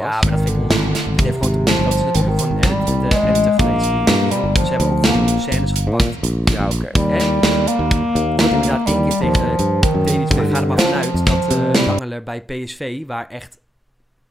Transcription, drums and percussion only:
0.23 kick, closed hi-hat
0.47 closed hi-hat
0.71 snare, closed hi-hat
0.95 snare, closed hi-hat
1.19 kick, closed hi-hat
1.43 closed hi-hat
1.67 snare, closed hi-hat
1.91 closed hi-hat
2.15 closed hi-hat
2.39 closed hi-hat
2.63 kick, snare, closed hi-hat
2.87 closed hi-hat
3.11 kick, snare, closed hi-hat
3.35 closed hi-hat
3.59 kick, closed hi-hat
3.83 closed hi-hat
4.07 snare, closed hi-hat
4.31 closed hi-hat
4.56 kick, closed hi-hat
4.80 closed hi-hat
5.04 snare, closed hi-hat
5.28 closed hi-hat
5.52 closed hi-hat
5.76 closed hi-hat
6.00 kick, snare, closed hi-hat
6.24 closed hi-hat
6.47 kick, snare, closed hi-hat
6.71 closed hi-hat
6.95 kick, closed hi-hat
7.20 snare, closed hi-hat
7.43 snare, closed hi-hat
7.67 closed hi-hat
7.91 kick, closed hi-hat
8.16 closed hi-hat
8.39 snare, closed hi-hat
8.63 closed hi-hat
8.87 closed hi-hat
9.11 closed hi-hat
9.35 kick, closed hi-hat
9.59 closed hi-hat
9.83 kick, closed hi-hat
10.08 closed hi-hat
10.31 kick, closed hi-hat
10.55 closed hi-hat
10.79 snare, closed hi-hat
11.03 closed hi-hat
11.27 kick, snare, closed hi-hat
11.51 closed hi-hat
11.75 snare, closed hi-hat

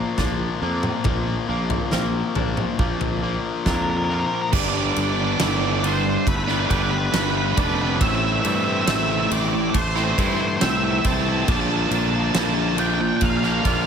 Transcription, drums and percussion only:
0.18 kick, snare, floor tom
0.83 mid tom
1.04 kick, floor tom
1.70 floor tom
1.92 snare
2.35 floor tom
2.57 mid tom
2.79 kick
3.01 floor tom
3.66 kick, snare, floor tom
4.53 kick, crash
4.96 ride
5.40 snare, ride
5.84 ride
6.27 kick, ride
6.49 snare
6.70 kick, ride
7.14 snare, ride
7.57 kick, ride
8.01 kick, ride
8.45 ride
8.88 snare, ride
9.31 ride
9.74 kick, ride
9.96 snare
10.18 kick, ride
10.61 snare, ride
11.04 kick, ride
11.48 kick, ride
11.91 ride
12.35 snare, ride
12.78 ride
13.21 kick, ride
13.43 snare
13.65 kick, ride

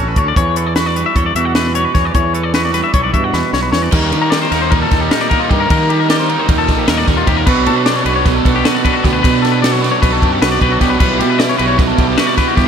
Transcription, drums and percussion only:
0.16 kick, closed hi-hat
0.36 kick, closed hi-hat
0.56 closed hi-hat
0.76 snare, closed hi-hat
0.96 closed hi-hat
1.16 kick, closed hi-hat
1.36 closed hi-hat
1.55 snare, closed hi-hat
1.75 closed hi-hat
1.95 kick, snare, closed hi-hat
2.15 kick, closed hi-hat
2.34 closed hi-hat
2.54 snare, closed hi-hat
2.74 snare, closed hi-hat
2.94 kick, closed hi-hat
3.14 kick, closed hi-hat
3.33 snare
3.53 snare
3.73 snare
3.92 kick, crash
4.12 ride
4.32 snare, ride
4.52 snare, ride
4.72 kick, ride
4.91 kick, snare, ride
5.11 snare, ride
5.31 kick, ride
5.51 kick, ride
5.70 kick, ride
5.90 ride
6.10 snare, ride
6.30 ride
6.49 kick, ride
6.69 kick, snare, ride
6.88 snare, ride
7.08 kick, snare, ride
7.27 kick, ride
7.47 kick, crash
7.66 ride
7.86 snare, ride
8.06 ride
8.26 kick, snare, ride
8.45 kick, ride
8.65 snare, ride
8.85 kick, ride
9.05 kick, snare, ride
9.24 kick, ride
9.45 snare, ride
9.64 snare, ride
9.84 snare, ride
10.03 kick, ride
10.22 kick, ride
10.42 snare, ride
10.61 kick, ride
10.81 kick, snare, ride
11.00 kick, crash
11.21 ride
11.40 snare, ride
11.59 ride
11.79 kick, snare, ride
11.98 kick, ride
12.18 snare, ride
12.38 kick, snare, ride
12.57 kick, snare, ride

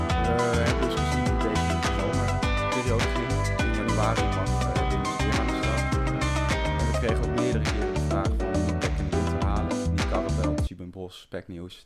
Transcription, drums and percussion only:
0.10 kick, closed hi-hat, shaker
0.24 shaker
0.39 open hi-hat, shaker
0.54 shaker
0.68 kick, clap, closed hi-hat, shaker
0.83 shaker
0.97 open hi-hat, shaker
1.12 shaker
1.26 kick, closed hi-hat, shaker
1.41 shaker
1.56 open hi-hat, shaker
1.70 shaker
1.84 kick, clap, closed hi-hat, shaker
1.99 shaker
2.13 open hi-hat, shaker
2.28 shaker
2.43 kick, closed hi-hat, shaker
2.57 shaker
2.72 open hi-hat, shaker
2.87 shaker
3.01 kick, clap, closed hi-hat, shaker
3.16 shaker
3.30 open hi-hat, shaker
3.45 shaker
3.59 kick, closed hi-hat, shaker
3.74 shaker
3.89 open hi-hat, shaker
4.03 shaker
4.18 kick, clap, closed hi-hat, shaker
4.32 shaker
4.47 open hi-hat, shaker
4.61 shaker
4.76 kick, closed hi-hat, shaker
4.90 shaker
5.05 open hi-hat, shaker
5.20 shaker
5.34 kick, clap, closed hi-hat, shaker
5.49 shaker
5.63 open hi-hat, shaker
5.78 shaker
5.92 kick, closed hi-hat, shaker
6.07 shaker
6.21 open hi-hat, shaker
6.36 shaker
6.50 kick, clap, closed hi-hat, shaker
6.65 shaker
6.79 open hi-hat, shaker
6.94 shaker
7.09 kick, closed hi-hat
7.23 closed hi-hat
7.38 open hi-hat
7.52 closed hi-hat
7.67 kick, clap, closed hi-hat
7.82 closed hi-hat
7.96 open hi-hat
8.11 closed hi-hat
8.25 kick, closed hi-hat
8.40 closed hi-hat
8.54 open hi-hat
8.69 closed hi-hat
8.83 kick, clap, closed hi-hat
8.98 closed hi-hat
9.12 open hi-hat
9.27 closed hi-hat
9.42 kick, closed hi-hat
9.56 closed hi-hat
9.71 open hi-hat
9.85 closed hi-hat
10.00 kick, clap, closed hi-hat
10.14 closed hi-hat
10.29 open hi-hat
10.44 closed hi-hat
10.58 kick, closed hi-hat

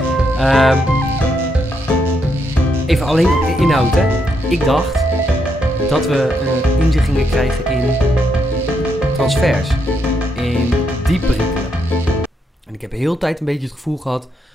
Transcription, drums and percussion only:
0.03 short guiro
0.19 bombo low, cowbell, long guiro
0.53 bombo rim, cowbell, high conga, short guiro
0.71 short guiro
0.87 cowbell, low conga, long guiro
1.04 high conga
1.21 bombo low, bombo rim, cowbell, high conga, short guiro
1.38 short guiro
1.55 bombo low, cowbell, long guiro
1.72 bombo rim
1.88 bombo rim, cowbell, high conga, short guiro
2.05 short guiro
2.22 cowbell, low conga, long guiro
2.56 bombo low, bombo rim, cowbell, high conga, low conga, short guiro
2.73 short guiro
2.90 bombo low, cowbell, low conga, long guiro
3.08 bombo rim
3.24 bombo rim, cowbell, high conga, short guiro
3.41 high timbale, short guiro
3.59 cowbell, low conga, high timbale, long guiro
3.76 high conga
3.93 bombo low, bombo rim, cowbell, high conga, short guiro
4.10 low timbale, short guiro
4.27 bombo low, bombo rim, high timbale, long guiro
4.60 bombo rim, high conga, high timbale, short guiro
4.78 bombo rim, high timbale, short guiro
4.95 bombo rim, high timbale, long guiro
5.28 bombo low, bombo rim, high conga, high timbale, low timbale, short guiro
5.45 bombo rim, high timbale, short guiro
5.62 bombo low, bombo rim, high timbale, long guiro
5.96 bombo rim, high conga, high timbale, short guiro
6.13 bombo rim, high timbale, short guiro
6.30 bombo rim, high timbale, long guiro
6.64 bombo low, bombo rim, high conga, high timbale, short guiro
6.81 bombo rim, high timbale, short guiro
6.98 bombo low, bombo rim, high timbale, long guiro
7.33 bombo rim, high conga, high timbale, short guiro
7.50 bombo rim, high timbale, short guiro
7.66 bombo rim, high timbale, long guiro
8.00 bombo low, bombo rim, high conga, high timbale, low timbale, short guiro
8.17 bombo rim, high timbale, short guiro
8.34 bombo low, bombo rim, high timbale, long guiro
8.68 bombo rim, high conga, high timbale, short guiro
8.80 high conga
8.85 bombo rim, high timbale, short guiro
9.02 bombo rim, low conga, high timbale, long guiro
9.26 low conga
9.36 bombo low, bombo rim, high timbale, short guiro
9.48 low conga
9.53 bombo rim, high timbale, short guiro
9.59 low conga
9.70 bombo low, bombo rim, high timbale, long guiro
10.04 bombo rim, high conga, high timbale, short guiro
10.21 bombo rim, high timbale, short guiro
10.38 bombo rim, high timbale, long guiro
10.55 high conga
10.72 bombo low, bombo rim, high conga, high timbale, short guiro
10.88 bombo rim, high timbale, short guiro
11.05 bombo low, bombo rim, high timbale, long guiro
11.40 bombo rim, high conga, high timbale, short guiro
11.56 bombo rim, high timbale, short guiro
11.73 bombo rim, high timbale, long guiro
12.07 bombo low, bombo rim, high conga, high timbale, low timbale, short guiro

